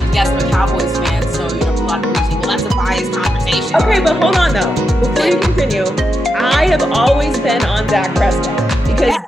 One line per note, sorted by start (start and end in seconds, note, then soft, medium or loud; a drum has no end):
0.00 1.57 A#1 medium
0.00 1.57 C#3 medium
0.00 1.57 F#3 medium
0.00 1.57 G#3 medium
0.00 0.39 A#3 loud
0.00 1.57 C#4 medium
0.00 0.40 F4 medium
0.00 1.57 F4 medium
0.00 0.40 G#4 medium
0.00 0.40 C5 medium
0.00 0.41 C#5 medium
0.00 1.63 D#5 loud
0.00 1.31 F5 loud
0.13 kick medium
0.13 high conga medium
0.13 shaker soft
0.25 0.38 C#4 medium
0.25 0.39 G#4 medium
0.25 0.39 C5 medium
0.25 shaker medium
0.39 0.72 A#3 medium
0.39 0.72 F4 medium
0.39 0.72 G#4 medium
0.39 0.72 C5 medium
0.39 0.72 C#5 loud
0.39 high conga medium
0.39 shaker medium
0.52 0.91 C#4 loud
0.52 0.91 G#4 medium
0.52 0.91 C5 loud
0.52 kick loud
0.52 low conga medium
0.52 shaker medium
0.67 high conga medium
0.67 shaker medium
0.79 1.46 A#3 medium
0.79 1.46 F4 medium
0.79 1.46 G#4 medium
0.79 1.46 C5 medium
0.79 1.46 C#5 loud
0.79 cross-stick medium
0.79 shaker medium
0.94 1.06 C#4 medium
0.94 1.06 G#4 medium
0.94 1.06 C5 medium
0.94 shaker soft
1.07 kick medium
1.07 clap medium
1.07 mid tom medium
1.07 low conga medium
1.07 shaker medium
1.22 cross-stick medium
1.22 high conga medium
1.22 shaker medium
1.34 1.47 C#4 medium
1.34 1.48 G#4 medium
1.34 1.48 C5 medium
1.34 high conga medium
1.34 shaker medium
1.49 shaker medium
1.61 5.94 B2 medium
1.61 5.94 D#3 medium
1.61 9.11 F#3 medium
1.61 1.94 G#3 loud
1.61 9.11 G#3 medium
1.61 2.00 B3 loud
1.61 1.94 D#4 loud
1.61 5.94 F#4 medium
1.61 1.95 F#4 loud
1.61 2.00 F#4 medium
1.61 1.95 A#4 loud
1.61 2.00 A#4 loud
1.61 1.95 B4 loud
1.61 kick loud
1.61 shaker medium
1.77 shaker medium
1.89 shaker medium
2.03 2.36 G#3 medium
2.03 2.15 B3 medium
2.03 2.36 D#4 medium
2.03 2.36 F#4 medium
2.03 2.15 F#4 medium
2.03 2.15 A#4 medium
2.03 2.36 A#4 medium
2.03 2.36 B4 medium
2.03 cross-stick medium
2.16 2.72 G#5 loud
2.16 kick medium
2.16 clap medium
2.16 shaker medium
2.31 high conga medium
2.31 shaker soft
2.43 2.88 G#3 medium
2.43 2.57 B3 medium
2.43 2.88 D#4 medium
2.43 2.57 F#4 medium
2.43 2.88 F#4 medium
2.43 2.57 A#4 medium
2.43 2.88 A#4 medium
2.43 2.88 C#5 medium
2.43 cross-stick medium
2.43 shaker medium
2.58 high conga medium
2.58 shaker medium
2.70 3.09 A#3 loud
2.70 3.09 B3 medium
2.70 3.09 F#4 medium
2.70 3.22 B5 loud
2.70 kick loud
2.70 low conga medium
2.70 shaker medium
2.85 high conga medium
2.85 shaker soft
2.97 3.64 G#3 medium
2.97 3.64 D#4 medium
2.97 3.64 F#4 medium
2.97 3.65 A#4 medium
2.97 3.65 B4 medium
2.97 cross-stick medium
2.97 shaker loud
3.13 3.24 B3 medium
3.13 3.24 F#4 medium
3.13 3.24 A#4 medium
3.13 shaker medium
3.25 3.82 G#5 loud
3.25 kick medium
3.25 clap medium
3.25 mid tom medium
3.25 low conga medium
3.25 shaker medium
3.40 high conga medium
3.40 shaker medium
3.52 3.66 B3 medium
3.52 3.66 F#4 medium
3.52 3.66 A#4 medium
3.52 cross-stick medium
3.52 high conga medium
3.52 shaker medium
3.67 shaker soft
3.79 4.13 G#3 loud
3.79 4.18 B3 loud
3.79 4.13 D#4 medium
3.79 4.18 F#4 medium
3.79 4.13 F#4 medium
3.79 4.18 A#4 loud
3.79 4.13 A#4 medium
3.79 4.13 C#5 loud
3.79 4.85 F#5 medium
3.79 kick loud
3.79 shaker medium
3.95 shaker medium
4.07 shaker medium
4.21 4.64 G#3 medium
4.21 4.33 B3 medium
4.21 4.64 D#4 medium
4.21 4.33 F#4 medium
4.21 4.64 F#4 medium
4.21 4.33 A#4 medium
4.21 4.65 A#4 medium
4.21 4.65 B4 medium
4.21 cross-stick medium
4.34 kick medium
4.34 clap loud
4.34 shaker medium
4.49 high conga medium
4.49 shaker soft
4.61 4.75 B3 medium
4.61 4.75 F#4 medium
4.61 4.75 A#4 medium
4.61 shaker medium
4.76 5.08 G#3 medium
4.76 5.08 D#4 medium
4.76 5.09 F#4 medium
4.76 5.09 A#4 medium
4.76 5.09 B4 loud
4.76 high conga medium
4.76 shaker medium
4.89 5.27 B3 medium
4.89 5.27 F#4 medium
4.89 5.28 A#4 loud
4.89 kick loud
4.89 low conga medium
4.89 shaker medium
5.03 high conga medium
5.03 shaker medium
5.15 5.82 G#3 medium
5.15 5.82 D#4 medium
5.15 5.83 F#4 medium
5.15 5.83 A#4 medium
5.15 6.01 C#5 medium
5.15 5.83 C#5 medium
5.15 cross-stick medium
5.15 shaker loud
5.31 5.42 B3 medium
5.31 5.42 F#4 medium
5.31 5.42 A#4 medium
5.31 shaker soft
5.43 kick loud
5.43 clap medium
5.43 mid tom medium
5.43 low conga medium
5.43 shaker medium
5.58 cross-stick medium
5.58 high conga medium
5.58 shaker medium
5.70 high conga medium
5.70 shaker medium
5.86 shaker soft
5.97 9.11 C#3 medium
5.97 9.11 F3 medium
5.97 6.31 A#3 loud
5.97 6.36 C#4 loud
5.97 9.11 C#4 medium
5.97 6.31 F4 medium
5.97 6.31 G#4 medium
5.97 6.37 G#4 medium
5.97 6.31 C5 medium
5.97 6.37 C5 loud
5.97 6.31 C#5 loud
5.97 6.26 D#5 medium
5.97 kick loud
5.97 shaker medium
6.13 shaker medium
6.25 6.53 F5 medium
6.25 shaker medium
6.39 6.72 A#3 medium
6.39 6.51 C#4 medium
6.39 6.72 F4 medium
6.39 6.72 G#4 medium
6.39 6.51 G#4 medium
6.39 6.72 C5 medium
6.39 6.51 C5 medium
6.39 6.73 D#5 medium
6.39 cross-stick medium
6.52 7.03 F#5 loud
6.52 kick medium
6.52 clap loud
6.52 shaker medium
6.67 high conga medium
6.67 shaker soft
6.79 7.24 A#3 medium
6.79 6.93 C#4 medium
6.79 7.24 F4 medium
6.79 7.24 G#4 medium
6.79 6.93 G#4 medium
6.79 7.24 C5 medium
6.79 6.93 C5 medium
6.79 7.25 C#5 medium
6.79 cross-stick medium
6.79 shaker medium
6.95 high conga medium
6.95 shaker medium
7.07 7.45 C#4 loud
7.07 7.46 G#4 medium
7.07 7.46 C5 loud
7.07 9.11 G#5 loud
7.07 kick loud
7.07 low conga medium
7.07 shaker medium
7.21 high conga medium
7.21 shaker soft
7.33 8.00 A#3 medium
7.33 8.01 F4 medium
7.33 8.01 G#4 medium
7.33 8.01 C5 medium
7.33 8.01 C#5 medium
7.33 cross-stick medium
7.33 shaker loud
7.49 7.60 C#4 medium
7.49 7.60 G#4 medium
7.49 7.60 C5 medium
7.49 shaker medium
7.61 kick medium
7.61 clap medium
7.61 mid tom medium
7.61 low conga medium
7.61 shaker medium
7.76 high conga medium
7.76 shaker medium
7.88 8.02 C#4 medium
7.88 8.02 G#4 medium
7.88 8.02 C5 medium
7.88 cross-stick medium
7.88 high conga medium
7.88 shaker medium
8.04 shaker soft
8.15 8.49 A#3 loud
8.15 8.55 C#4 loud
8.15 8.49 F4 loud
8.15 8.49 G#4 loud
8.15 8.55 G#4 medium
8.15 8.55 C5 loud
8.15 8.49 C5 loud
8.15 8.50 D#5 loud
8.15 kick loud
8.15 shaker medium
8.31 high conga medium
8.31 shaker medium
8.43 shaker medium
8.58 9.00 A#3 medium
8.58 8.69 C#4 medium
8.58 9.01 F4 medium
8.58 8.69 G#4 medium
8.58 9.01 G#4 medium
8.58 8.69 C5 medium
8.58 9.01 C5 medium
8.58 9.01 C#5 medium
8.58 cross-stick medium
8.58 mid tom medium
8.58 shaker medium
8.71 kick medium
8.71 clap medium
8.71 shaker medium
8.85 kick medium
8.85 high conga medium
8.85 shaker soft
8.98 9.11 C#4 medium
8.98 9.11 G#4 medium
8.98 9.11 C5 medium
8.98 cross-stick medium
8.98 shaker medium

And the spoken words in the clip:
And yes, I'm a Cowboys fan, so you know a lot of people are going to say, "Well, that's a biased conversation." Okay, but hold on though. Before you continue, I have always been on Dak Prescott because yeah.